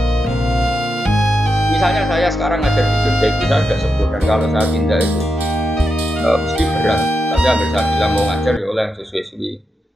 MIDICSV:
0, 0, Header, 1, 6, 480
1, 0, Start_track
1, 0, Key_signature, -3, "major"
1, 0, Tempo, 791557
1, 632, Time_signature, 4, 2, 24, 8
1, 5194, End_track
2, 0, Start_track
2, 0, Title_t, "Fiddle"
2, 0, Program_c, 0, 110
2, 0, Note_on_c, 0, 75, 81
2, 162, Note_off_c, 0, 75, 0
2, 168, Note_on_c, 0, 77, 99
2, 642, Note_on_c, 0, 80, 115
2, 651, Note_off_c, 0, 77, 0
2, 885, Note_on_c, 0, 79, 109
2, 895, Note_off_c, 0, 80, 0
2, 1359, Note_off_c, 0, 79, 0
2, 1591, Note_on_c, 0, 77, 109
2, 2067, Note_on_c, 0, 75, 94
2, 2076, Note_off_c, 0, 77, 0
2, 2429, Note_off_c, 0, 75, 0
2, 3267, Note_on_c, 0, 79, 78
2, 3499, Note_on_c, 0, 75, 78
2, 3508, Note_off_c, 0, 79, 0
2, 3556, Note_on_c, 0, 74, 70
2, 3565, Note_off_c, 0, 75, 0
2, 3584, Note_on_c, 0, 75, 80
2, 3593, Note_off_c, 0, 74, 0
2, 3736, Note_on_c, 0, 77, 80
2, 3745, Note_off_c, 0, 75, 0
2, 3975, Note_on_c, 0, 79, 108
2, 3984, Note_off_c, 0, 77, 0
2, 4453, Note_off_c, 0, 79, 0
2, 4457, Note_on_c, 0, 82, 117
2, 4687, Note_off_c, 0, 82, 0
2, 4702, Note_on_c, 0, 79, 110
2, 5163, Note_off_c, 0, 79, 0
2, 5194, End_track
3, 0, Start_track
3, 0, Title_t, "Harmonium"
3, 0, Program_c, 1, 20
3, 0, Note_on_c, 1, 50, 81
3, 0, Note_on_c, 1, 58, 79
3, 0, Note_on_c, 1, 65, 89
3, 607, Note_off_c, 1, 58, 0
3, 614, Note_off_c, 1, 65, 0
3, 616, Note_off_c, 1, 50, 0
3, 629, Note_on_c, 1, 51, 78
3, 633, Note_on_c, 1, 60, 74
3, 636, Note_on_c, 1, 68, 82
3, 2532, Note_off_c, 1, 60, 0
3, 2534, Note_off_c, 1, 68, 0
3, 2544, Note_on_c, 1, 58, 80
3, 2544, Note_on_c, 1, 67, 86
3, 4449, Note_off_c, 1, 58, 0
3, 4480, Note_on_c, 1, 60, 73
3, 5194, Note_off_c, 1, 51, 0
3, 5194, Note_off_c, 1, 60, 0
3, 5194, Note_off_c, 1, 67, 0
3, 5194, End_track
4, 0, Start_track
4, 0, Title_t, "Steel-string acoustic guitar"
4, 0, Program_c, 2, 25
4, 0, Note_on_c, 2, 46, 75
4, 0, Note_on_c, 2, 53, 68
4, 0, Note_on_c, 2, 58, 63
4, 0, Note_on_c, 2, 65, 67
4, 156, Note_off_c, 2, 46, 0
4, 161, Note_on_c, 2, 48, 69
4, 396, Note_off_c, 2, 48, 0
4, 406, Note_on_c, 2, 46, 59
4, 601, Note_off_c, 2, 53, 0
4, 607, Note_off_c, 2, 58, 0
4, 635, Note_off_c, 2, 65, 0
4, 637, Note_on_c, 2, 44, 80
4, 639, Note_off_c, 2, 46, 0
4, 880, Note_on_c, 2, 51, 68
4, 1122, Note_on_c, 2, 60, 63
4, 1367, Note_on_c, 2, 63, 54
4, 1609, Note_on_c, 2, 68, 64
4, 1833, Note_off_c, 2, 60, 0
4, 1840, Note_on_c, 2, 60, 52
4, 2072, Note_off_c, 2, 44, 0
4, 2075, Note_on_c, 2, 43, 62
4, 2313, Note_off_c, 2, 43, 0
4, 2318, Note_on_c, 2, 41, 59
4, 2527, Note_off_c, 2, 60, 0
4, 2531, Note_off_c, 2, 68, 0
4, 2544, Note_off_c, 2, 41, 0
4, 2546, Note_off_c, 2, 51, 0
4, 2547, Note_on_c, 2, 39, 78
4, 2553, Note_on_c, 2, 51, 68
4, 2557, Note_off_c, 2, 63, 0
4, 2557, Note_on_c, 2, 58, 60
4, 2559, Note_on_c, 2, 63, 58
4, 2564, Note_on_c, 2, 67, 69
4, 2789, Note_off_c, 2, 51, 0
4, 2792, Note_on_c, 2, 51, 60
4, 3027, Note_off_c, 2, 58, 0
4, 3030, Note_on_c, 2, 56, 58
4, 3154, Note_off_c, 2, 56, 0
4, 3154, Note_on_c, 2, 58, 54
4, 3273, Note_off_c, 2, 63, 0
4, 3276, Note_on_c, 2, 63, 54
4, 3514, Note_off_c, 2, 67, 0
4, 3517, Note_on_c, 2, 67, 62
4, 3748, Note_off_c, 2, 58, 0
4, 3755, Note_on_c, 2, 58, 59
4, 3988, Note_off_c, 2, 51, 0
4, 3995, Note_on_c, 2, 51, 61
4, 4242, Note_off_c, 2, 58, 0
4, 4245, Note_on_c, 2, 58, 58
4, 4445, Note_off_c, 2, 63, 0
4, 4446, Note_off_c, 2, 67, 0
4, 4469, Note_off_c, 2, 39, 0
4, 4483, Note_on_c, 2, 39, 69
4, 4709, Note_off_c, 2, 51, 0
4, 4716, Note_on_c, 2, 51, 60
4, 4957, Note_off_c, 2, 58, 0
4, 4960, Note_on_c, 2, 58, 66
4, 5194, Note_off_c, 2, 39, 0
4, 5194, Note_off_c, 2, 51, 0
4, 5194, Note_off_c, 2, 58, 0
4, 5194, End_track
5, 0, Start_track
5, 0, Title_t, "Upright bass"
5, 0, Program_c, 3, 32
5, 0, Note_on_c, 3, 34, 89
5, 126, Note_off_c, 3, 34, 0
5, 147, Note_on_c, 3, 34, 87
5, 377, Note_off_c, 3, 34, 0
5, 636, Note_on_c, 3, 32, 101
5, 1569, Note_off_c, 3, 32, 0
5, 1592, Note_on_c, 3, 32, 83
5, 2048, Note_off_c, 3, 32, 0
5, 2076, Note_on_c, 3, 32, 86
5, 2188, Note_off_c, 3, 32, 0
5, 2191, Note_on_c, 3, 34, 81
5, 2299, Note_off_c, 3, 34, 0
5, 2313, Note_on_c, 3, 36, 72
5, 2420, Note_off_c, 3, 36, 0
5, 2432, Note_on_c, 3, 38, 84
5, 2540, Note_off_c, 3, 38, 0
5, 2555, Note_on_c, 3, 39, 99
5, 3489, Note_off_c, 3, 39, 0
5, 3508, Note_on_c, 3, 39, 84
5, 3966, Note_off_c, 3, 39, 0
5, 3992, Note_on_c, 3, 39, 85
5, 4220, Note_off_c, 3, 39, 0
5, 4468, Note_on_c, 3, 39, 101
5, 5194, Note_off_c, 3, 39, 0
5, 5194, End_track
6, 0, Start_track
6, 0, Title_t, "Drums"
6, 2553, Note_on_c, 9, 54, 30
6, 2613, Note_off_c, 9, 54, 0
6, 2673, Note_on_c, 9, 54, 25
6, 2734, Note_off_c, 9, 54, 0
6, 2792, Note_on_c, 9, 54, 67
6, 2853, Note_off_c, 9, 54, 0
6, 3037, Note_on_c, 9, 54, 99
6, 3097, Note_off_c, 9, 54, 0
6, 3277, Note_on_c, 9, 54, 73
6, 3338, Note_off_c, 9, 54, 0
6, 3517, Note_on_c, 9, 54, 27
6, 3577, Note_off_c, 9, 54, 0
6, 3629, Note_on_c, 9, 54, 74
6, 3690, Note_off_c, 9, 54, 0
6, 3751, Note_on_c, 9, 54, 27
6, 3812, Note_off_c, 9, 54, 0
6, 3989, Note_on_c, 9, 54, 84
6, 4050, Note_off_c, 9, 54, 0
6, 4230, Note_on_c, 9, 54, 64
6, 4291, Note_off_c, 9, 54, 0
6, 4474, Note_on_c, 9, 54, 24
6, 4535, Note_off_c, 9, 54, 0
6, 4601, Note_on_c, 9, 54, 26
6, 4662, Note_off_c, 9, 54, 0
6, 4718, Note_on_c, 9, 54, 58
6, 4778, Note_off_c, 9, 54, 0
6, 4958, Note_on_c, 9, 54, 82
6, 5018, Note_off_c, 9, 54, 0
6, 5194, End_track
0, 0, End_of_file